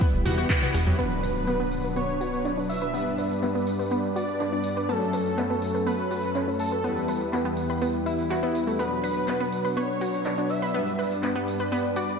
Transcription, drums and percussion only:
0.01 kick, tambourine
0.13 tambourine
0.26 open hi-hat, tambourine, low conga
0.38 tambourine
0.49 kick, clap, high tom, tambourine
0.62 high tom, tambourine
0.74 cross-stick, open hi-hat, tambourine
0.86 mid tom, tambourine, high conga
0.99 tambourine
1.11 tambourine
1.23 tambourine
1.35 tambourine
1.47 clap, tambourine
1.60 tambourine
1.72 tambourine
1.84 tambourine
1.96 tambourine
2.09 tambourine
2.21 tambourine
2.33 tambourine
2.45 clap, tambourine
2.58 tambourine
2.70 tambourine
2.82 tambourine
2.94 tambourine
3.07 tambourine
3.18 tambourine
3.30 tambourine
3.43 clap, tambourine
3.55 tambourine
3.67 tambourine
3.80 tambourine
3.91 tambourine
4.04 tambourine
4.16 tambourine
4.28 tambourine
4.40 clap, tambourine
4.53 tambourine
4.64 tambourine
4.77 tambourine
4.90 tambourine
5.02 tambourine
5.13 tambourine
5.26 tambourine
5.38 clap, tambourine
5.50 tambourine
5.62 tambourine
5.75 tambourine
5.87 tambourine
5.99 tambourine
6.11 tambourine
6.23 tambourine
6.35 clap, tambourine
6.48 tambourine
6.59 tambourine
6.72 tambourine
6.84 tambourine
6.97 tambourine
7.08 tambourine
7.21 tambourine
7.33 clap, tambourine
7.46 tambourine
7.57 tambourine
7.69 tambourine
7.82 tambourine
7.93 tambourine
8.06 tambourine
8.19 tambourine
8.31 clap, tambourine
8.43 tambourine
8.55 tambourine
8.67 tambourine
8.79 tambourine
8.92 tambourine
9.04 tambourine
9.16 tambourine
9.27 clap, tambourine
9.41 tambourine
9.52 tambourine
9.65 tambourine
9.77 tambourine
9.89 tambourine
10.01 tambourine
10.13 tambourine
10.25 clap, tambourine
10.38 tambourine
10.50 tambourine
10.62 tambourine
10.75 tambourine
10.87 tambourine
10.99 tambourine
11.11 tambourine
11.23 clap, tambourine
11.35 tambourine
11.48 tambourine
11.60 tambourine
11.72 tambourine
11.84 tambourine
11.96 tambourine
12.09 tambourine

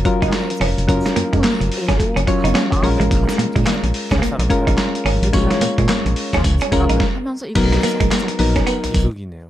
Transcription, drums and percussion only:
0.05 kick, closed hi-hat
0.22 kick, closed hi-hat
0.32 snare, clap, closed hi-hat
0.50 closed hi-hat
0.61 open hi-hat
0.78 closed hi-hat
0.89 kick, closed hi-hat
1.06 snare, closed hi-hat
1.16 closed hi-hat
1.33 kick, closed hi-hat
1.44 snare, clap, closed hi-hat
1.61 closed hi-hat
1.72 open hi-hat
1.89 kick, snare, closed hi-hat
2.00 kick, closed hi-hat
2.17 closed hi-hat
2.27 kick, closed hi-hat
2.45 closed hi-hat
2.55 snare, clap, closed hi-hat
2.72 kick, closed hi-hat
2.84 open hi-hat
3.01 closed hi-hat
3.11 kick, closed hi-hat
3.29 snare, closed hi-hat
3.39 closed hi-hat
3.56 kick, closed hi-hat
3.66 snare, clap, closed hi-hat
3.84 closed hi-hat
3.94 open hi-hat
4.11 kick, snare, closed hi-hat
4.23 closed hi-hat
4.40 closed hi-hat
4.50 kick, closed hi-hat
4.67 kick, closed hi-hat
4.78 snare, clap, closed hi-hat
4.95 closed hi-hat
5.06 open hi-hat
5.23 closed hi-hat
5.33 kick, closed hi-hat, tambourine
5.51 snare, closed hi-hat
5.61 closed hi-hat, tambourine
5.78 kick, closed hi-hat
5.89 snare, clap, closed hi-hat, tambourine
6.06 closed hi-hat
6.16 open hi-hat
6.33 kick, snare, closed hi-hat
6.44 kick, closed hi-hat, tambourine
6.61 closed hi-hat
6.72 kick, closed hi-hat, tambourine
6.89 closed hi-hat
7.00 kick, snare
7.55 kick, closed hi-hat, crash, tambourine
7.73 snare, closed hi-hat
7.83 closed hi-hat, tambourine
8.00 kick, closed hi-hat
8.11 snare, clap, closed hi-hat, tambourine
8.28 closed hi-hat
8.39 open hi-hat
8.56 kick, snare, closed hi-hat
8.67 closed hi-hat, tambourine
8.84 closed hi-hat
8.94 kick, closed hi-hat, tambourine

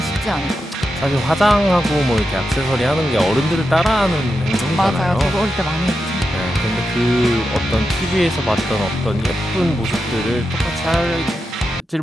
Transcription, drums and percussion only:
0.16 kick
0.49 snare, open hi-hat
0.83 kick
1.17 open hi-hat
1.51 kick
1.84 snare, open hi-hat
2.18 kick
2.52 kick, open hi-hat
3.19 snare, open hi-hat
3.86 kick, open hi-hat
4.53 snare, open hi-hat
5.21 kick, open hi-hat
5.88 snare, open hi-hat
6.22 kick
6.56 kick, open hi-hat
7.24 snare
7.56 mid tom
7.73 floor tom
7.90 kick, crash
8.57 snare, open hi-hat
9.25 kick, open hi-hat
9.93 snare, open hi-hat
10.60 kick, open hi-hat
10.94 kick
11.27 snare, open hi-hat
11.61 kick

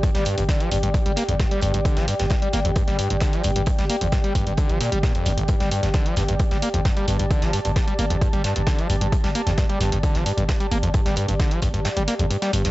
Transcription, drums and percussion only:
0.03 kick, closed hi-hat
0.15 snare, closed hi-hat
0.25 closed hi-hat, open hi-hat
0.38 closed hi-hat
0.49 kick, snare, closed hi-hat
0.60 closed hi-hat
0.71 closed hi-hat, open hi-hat
0.83 closed hi-hat
0.94 kick, closed hi-hat
1.06 closed hi-hat
1.16 snare, closed hi-hat, open hi-hat
1.29 closed hi-hat
1.40 kick, snare, closed hi-hat
1.51 closed hi-hat
1.61 closed hi-hat, open hi-hat
1.74 closed hi-hat
1.85 kick, closed hi-hat
1.97 snare, closed hi-hat
2.08 closed hi-hat, open hi-hat
2.20 snare, closed hi-hat
2.30 kick, snare, closed hi-hat
2.42 closed hi-hat
2.53 snare, closed hi-hat, open hi-hat
2.65 closed hi-hat
2.76 kick, closed hi-hat
2.88 snare, closed hi-hat
2.99 closed hi-hat, open hi-hat
3.10 closed hi-hat
3.20 kick, snare, closed hi-hat
3.33 closed hi-hat
3.44 closed hi-hat, open hi-hat
3.56 closed hi-hat
3.66 kick, closed hi-hat
3.79 snare, closed hi-hat
3.89 closed hi-hat, open hi-hat
4.01 closed hi-hat
4.12 kick, snare, closed hi-hat
4.24 closed hi-hat
4.35 kick, closed hi-hat, open hi-hat
4.47 closed hi-hat
4.57 kick, closed hi-hat
4.69 closed hi-hat
4.81 snare, closed hi-hat, open hi-hat
4.92 closed hi-hat
5.03 kick, snare, closed hi-hat
5.15 closed hi-hat
5.26 closed hi-hat, open hi-hat
5.38 closed hi-hat
5.48 kick, closed hi-hat
5.60 snare, closed hi-hat
5.71 closed hi-hat, open hi-hat
5.83 snare, closed hi-hat
5.94 kick, snare, closed hi-hat
6.06 closed hi-hat
6.16 snare, closed hi-hat, open hi-hat
6.28 closed hi-hat
6.39 kick, closed hi-hat
6.51 snare, closed hi-hat
6.62 closed hi-hat, open hi-hat
6.74 closed hi-hat
6.85 kick, snare, closed hi-hat
6.97 closed hi-hat
7.08 closed hi-hat, open hi-hat
7.19 closed hi-hat
7.31 kick, closed hi-hat
7.42 snare, closed hi-hat
7.53 closed hi-hat, open hi-hat
7.65 closed hi-hat
7.76 kick, snare, closed hi-hat
7.88 closed hi-hat
7.99 closed hi-hat, open hi-hat
8.10 closed hi-hat
8.21 kick, closed hi-hat
8.33 closed hi-hat
8.44 snare, closed hi-hat, open hi-hat
8.56 closed hi-hat
8.67 kick, snare, closed hi-hat
8.79 closed hi-hat
8.90 closed hi-hat, open hi-hat
9.01 closed hi-hat
9.12 kick, closed hi-hat
9.24 snare, closed hi-hat
9.35 closed hi-hat, open hi-hat
9.47 snare, closed hi-hat
9.58 kick, snare, closed hi-hat
9.69 closed hi-hat
9.80 snare, closed hi-hat, open hi-hat
9.92 closed hi-hat
10.03 kick, closed hi-hat
10.15 snare, closed hi-hat
10.26 closed hi-hat, open hi-hat
10.38 closed hi-hat
10.49 kick, snare, closed hi-hat
10.60 closed hi-hat
10.71 closed hi-hat, open hi-hat
10.83 closed hi-hat
10.94 kick, closed hi-hat
11.06 snare, closed hi-hat
11.16 closed hi-hat, open hi-hat
11.28 closed hi-hat
11.40 kick, snare, closed hi-hat
11.51 closed hi-hat
11.62 kick, closed hi-hat, open hi-hat
11.74 closed hi-hat
11.85 snare, closed hi-hat
11.97 closed hi-hat
12.08 snare, closed hi-hat, open hi-hat
12.19 closed hi-hat
12.31 closed hi-hat
12.42 snare, closed hi-hat
12.53 closed hi-hat, open hi-hat
12.65 snare, closed hi-hat

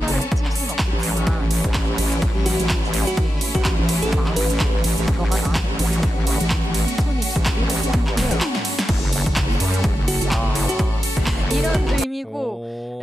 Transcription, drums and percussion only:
0.08 open hi-hat
0.21 closed hi-hat
0.32 kick, closed hi-hat
0.45 clap
0.55 open hi-hat
0.69 closed hi-hat
0.79 kick, clap, closed hi-hat
1.03 open hi-hat
1.17 closed hi-hat
1.27 kick, closed hi-hat, ride
1.51 open hi-hat, ride
1.64 kick, closed hi-hat
1.74 kick, clap, closed hi-hat, ride
1.98 open hi-hat, ride
2.12 closed hi-hat
2.22 kick, closed hi-hat, ride
2.46 open hi-hat, ride
2.60 closed hi-hat
2.69 kick, clap, closed hi-hat, ride
2.94 open hi-hat, ride
3.07 closed hi-hat
3.17 kick, closed hi-hat, ride
3.41 open hi-hat, ride
3.55 kick, closed hi-hat
3.65 kick, clap, closed hi-hat, ride
3.89 open hi-hat, ride
4.02 closed hi-hat
4.13 kick, closed hi-hat, ride
4.26 clap
4.36 open hi-hat, ride
4.50 closed hi-hat
4.60 kick, clap, closed hi-hat, ride
4.84 open hi-hat, ride
4.98 closed hi-hat
5.08 kick, closed hi-hat, ride
5.32 open hi-hat, ride
5.45 kick, closed hi-hat
5.55 kick, clap, closed hi-hat, ride
5.79 open hi-hat, ride
5.93 closed hi-hat
6.03 kick, closed hi-hat, ride
6.27 open hi-hat, ride
6.40 closed hi-hat
6.50 kick, clap, closed hi-hat, ride
6.74 open hi-hat, ride
6.88 closed hi-hat
6.98 kick, closed hi-hat, ride
7.22 open hi-hat, ride
7.36 kick, closed hi-hat
7.46 kick, clap, closed hi-hat, ride
7.70 open hi-hat, ride
7.83 closed hi-hat
7.93 kick, closed hi-hat, ride
8.07 clap
8.17 snare, open hi-hat, ride
8.31 closed hi-hat, high tom
8.41 clap, closed hi-hat, mid tom, ride
8.55 snare
8.65 open hi-hat, ride
8.79 snare, closed hi-hat
8.89 kick, closed hi-hat, crash, ride
9.13 open hi-hat, ride
9.26 kick, closed hi-hat
9.36 kick, clap, closed hi-hat, ride
9.60 open hi-hat, ride
9.74 closed hi-hat
9.84 kick, closed hi-hat, ride
10.08 open hi-hat, ride
10.21 closed hi-hat
10.31 kick, clap, closed hi-hat, ride
10.55 open hi-hat, ride
10.69 closed hi-hat
10.79 kick, closed hi-hat, ride
11.03 open hi-hat, ride
11.17 kick, closed hi-hat
11.26 kick, clap, closed hi-hat, ride
11.51 open hi-hat, ride
11.64 closed hi-hat
11.74 kick, closed hi-hat, ride
11.88 clap
11.98 open hi-hat, ride

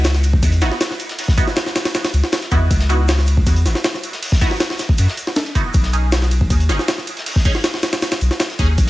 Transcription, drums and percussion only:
0.04 snare, ride, shaker
0.14 snare, closed hi-hat
0.23 ride, shaker
0.33 kick
0.43 kick, ride, shaker
0.52 closed hi-hat
0.61 snare, ride, shaker
0.71 snare
0.81 snare, ride, shaker
0.91 snare
1.00 ride, shaker
1.09 snare, ride
1.18 open hi-hat, ride
1.28 kick, snare
1.38 kick, ride, shaker
1.47 snare
1.56 snare, ride, shaker
1.66 snare
1.75 snare, ride, shaker
1.85 snare, ride
1.94 snare, ride, shaker
2.04 snare, ride
2.13 ride, shaker
2.24 snare
2.32 snare, ride, shaker
2.42 snare, ride
2.51 kick, ride, shaker
2.71 kick, ride, shaker
2.79 snare, ride
2.89 ride, shaker
3.08 snare, ride, shaker
3.18 snare, closed hi-hat
3.26 ride, shaker
3.37 kick
3.46 kick, ride, shaker
3.56 closed hi-hat
3.66 snare, ride, shaker
3.75 snare
3.84 snare, ride, shaker
3.94 snare
4.03 ride, shaker
4.13 snare, ride
4.23 open hi-hat, ride
4.32 kick, snare
4.41 kick, ride, shaker
4.51 snare
4.60 snare, ride, shaker
4.70 snare
4.78 snare, ride, shaker
4.89 kick
4.98 ride, shaker
5.08 snare
5.17 ride, shaker
5.27 snare
5.36 snare, ride, shaker
5.46 snare, ride
5.55 kick, ride, shaker
5.74 kick, ride, shaker
5.84 snare, ride
5.93 ride, shaker
6.12 snare, ride, shaker
6.21 snare, closed hi-hat
6.31 ride, shaker
6.41 kick
6.50 kick, ride, shaker
6.60 closed hi-hat
6.69 snare, ride, shaker
6.79 snare
6.88 snare, ride, shaker
6.98 snare
7.07 ride, shaker
7.17 snare, ride
7.26 open hi-hat, ride
7.36 kick, snare
7.45 kick, ride, shaker
7.55 snare
7.64 snare, ride, shaker
7.74 snare
7.83 snare, ride, shaker
7.93 snare, ride
8.02 snare, ride, shaker
8.11 snare, ride
8.21 ride, shaker
8.31 snare
8.40 snare, ride, shaker
8.50 snare, ride
8.59 kick, ride, shaker
8.78 kick, ride, shaker

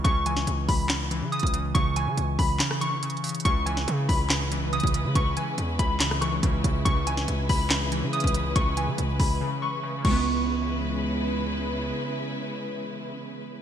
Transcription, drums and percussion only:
0.05 kick, closed hi-hat
0.26 closed hi-hat
0.37 snare
0.47 closed hi-hat
0.69 kick, open hi-hat
0.89 snare, clap, closed hi-hat
1.11 closed hi-hat
1.32 closed hi-hat
1.39 kick, closed hi-hat
1.47 closed hi-hat
1.54 closed hi-hat
1.75 kick, closed hi-hat
1.96 closed hi-hat
2.18 closed hi-hat
2.39 kick, open hi-hat
2.59 snare, clap, closed hi-hat
2.71 cross-stick
2.81 closed hi-hat
3.03 closed hi-hat
3.10 closed hi-hat
3.17 closed hi-hat
3.24 closed hi-hat, open hi-hat
3.29 closed hi-hat
3.35 closed hi-hat
3.40 closed hi-hat
3.45 kick, closed hi-hat
3.67 closed hi-hat
3.77 snare
3.88 closed hi-hat
4.09 kick, open hi-hat
4.30 snare, clap, closed hi-hat
4.52 closed hi-hat
4.73 closed hi-hat
4.80 kick, closed hi-hat
4.87 closed hi-hat
4.94 closed hi-hat
5.15 kick, closed hi-hat
5.37 closed hi-hat
5.58 closed hi-hat
5.79 kick, closed hi-hat
6.00 snare, clap, closed hi-hat
6.11 cross-stick
6.22 cross-stick, closed hi-hat
6.43 kick, closed hi-hat
6.64 kick, closed hi-hat
6.86 kick, closed hi-hat
7.07 closed hi-hat
7.17 snare
7.28 closed hi-hat
7.49 kick, open hi-hat
7.70 snare, clap, closed hi-hat
7.92 closed hi-hat
8.13 closed hi-hat
8.20 kick, closed hi-hat
8.27 closed hi-hat
8.34 closed hi-hat
8.56 kick, closed hi-hat
8.77 closed hi-hat
8.98 closed hi-hat
9.20 kick, open hi-hat
10.05 kick, crash

